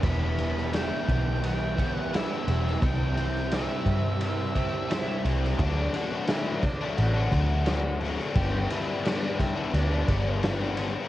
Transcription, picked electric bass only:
\new Staff \with { instrumentName = "Picked electric bass" } { \clef bass \time 4/4 \key d \mixolydian \tempo 4 = 87 e,,4. b,,2 e,,8 | c,4. g,2 c,8 | d,8 r4. a,,8 d,4. | g,,8 r4. d,8 g,,4. | }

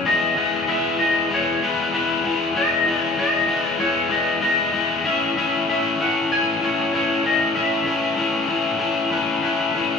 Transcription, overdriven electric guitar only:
\new Staff \with { instrumentName = "Overdriven electric guitar" } { \time 4/4 \key e \major \tempo 4 = 96 <e gis b e'>8 <e gis b e'>8 <e gis b e'>8 <e gis b e'>8 <e gis b e'>8 <e gis b e'>8 <e gis b e'>8 <e gis b e'>8 | <e gis b e'>8 <e gis b e'>8 <e gis b e'>8 <e gis b e'>8 <e gis b e'>8 <e gis b e'>8 <e gis b e'>8 <e gis b e'>8 | <a, e a cis' e'>8 <a, e a cis' e'>8 <a, e a cis' e'>8 <a, e a cis' e'>8 <a, e a cis' e'>8 <a, e a cis' e'>8 <a, e a cis' e'>8 <a, e a cis' e'>8 | <a, e a cis' e'>8 <a, e a cis' e'>8 <a, e a cis' e'>8 <a, e a cis' e'>8 <a, e a cis' e'>8 <a, e a cis' e'>8 <a, e a cis' e'>8 <a, e a cis' e'>8 | }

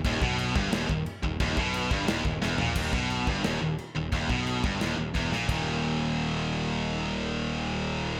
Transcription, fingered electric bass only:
\new Staff \with { instrumentName = "Fingered electric bass" } { \clef bass \time 4/4 \tempo 4 = 176 ees,,8 ces,4 g,,8 ees,,8 ees,,8 r8 ees,,8 | ees,,8 ces,4 g,,8 ees,,8 ees,,8 fes,,8 bes,,8 | ees,,8 ces,4 g,,8 ees,,8 ees,,8 r8 ees,,8 | ees,,8 ces,4 g,,8 ees,,8 ees,,8 fes,,8 bes,,8 |
ees,,1~ | ees,,1 | }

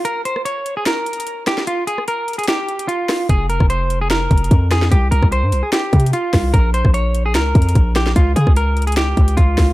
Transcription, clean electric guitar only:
\new Staff \with { instrumentName = "Clean electric guitar" } { \time 4/4 \key f \minor \tempo 4 = 148 bes'8 c''8 des''8. aes'16 bes'4. g'8 | f'8 aes'8 bes'8. aes'16 g'4 f'4 | aes'8 bes'8 c''8. aes'16 bes'4. aes'8 | g'8 bes'8 c''8. aes'16 g'4 f'4 |
bes'8 c''8 des''8. aes'16 bes'4. g'8 | f'8 aes'8 bes'8. aes'16 g'4 f'4 | }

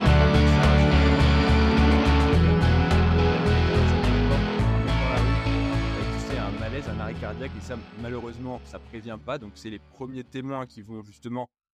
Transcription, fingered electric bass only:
\new Staff \with { instrumentName = "Fingered electric bass" } { \clef bass \time 4/4 \key e \mixolydian \tempo 4 = 106 d,8 d,8 d,8 d,8 d,8 d,8 d,8 d,8 | e,,8 e,,8 e,,4 e,,8 e,,8 gis,,4 | a,,8 a,,8 a,,8 a,,8 a,,8 a,,8 a,,8 fis,,8 | e,,8 e,,8 e,,4 e,,8 e,,8 cis,4 |
d,8 d,8 d,8 d,8 d,8 d,8 d,8 d,8 | }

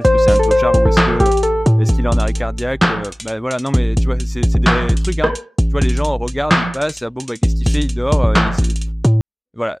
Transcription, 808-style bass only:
\new Staff \with { instrumentName = "808-style bass" } { \clef bass \time 4/4 \key g \mixolydian \tempo 4 = 130 a,,8 a,,4 a,,16 a,,8 g,,16 a,,4 a,8 | a,,8 a,,2. r8 | a,,8 a,,4 a,,16 a,,8. a,,4 r8 | a,,8 a,,2. r8 |
a,,8 a,,4 a,,16 a,,8 g,,16 a,,4 a,8 | }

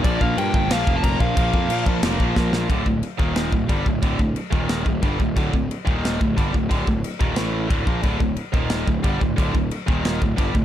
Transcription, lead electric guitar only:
\new Staff \with { instrumentName = "Lead electric guitar" } { \time 4/4 \key d \phrygian \tempo 4 = 180 d''8 f''8 g''8 g''8 f''8. a''16 bes''8 f''8~ | f''4. r2 r8 | r1 | r1 |
r1 | r1 | r1 | r1 | }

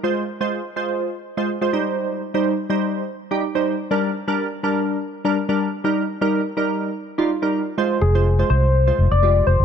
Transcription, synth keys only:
\new Staff \with { instrumentName = "Synth keys" } { \time 4/4 \key f \dorian \tempo 4 = 124 <aes f' c''>8 r16 <aes f' c''>8 r16 <aes f' c''>8. r8 <aes f' c''>16 r16 <aes f' c''>16 <g ees' c''>8~ | <g ees' c''>8 r16 <g ees' c''>8 r16 <g ees' c''>8. r8 <g ees' g'>16 r16 <g ees' c''>8 r16 | <g d' bes'>8 r16 <g d' bes'>8 r16 <g d' bes'>8. r8 <g d' bes'>16 r16 <g d' bes'>8 r16 | <g ees' bes'>8 r16 <g ees' bes'>8 r16 <g ees' bes'>8. r8 <g ees' f'>16 r16 <g ees' bes'>8 r16 |
<aes f' c''>8 r16 <aes f' c''>16 r16 <aes f' c''>8 r8 <aes f' c''>8 r16 <aes f' g'>8 r8 | }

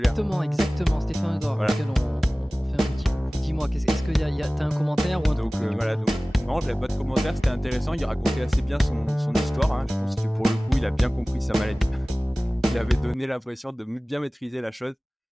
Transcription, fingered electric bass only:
\new Staff \with { instrumentName = "Fingered electric bass" } { \clef bass \time 4/4 \key d \minor \tempo 4 = 110 d,8 d8 d,8 a,,8 g,8 a,8 a,8 d,8 | c,8 c,8 c,8 c,8 c,8 bes,,8 c,8 d,8 | d,8 d8 d,8 a,,8 g,8 a,8 f,,8 g,,8 | g,,8 g,,8 g,,8 g,,8 g,,8 f,,8 d,8 c,8 |
d,8 d8 d,8 a,,8 g,8 a,8 a,8 d,8 | c,8 c,8 c,8 c,8 c,8 bes,,8 c,8 d,8 | }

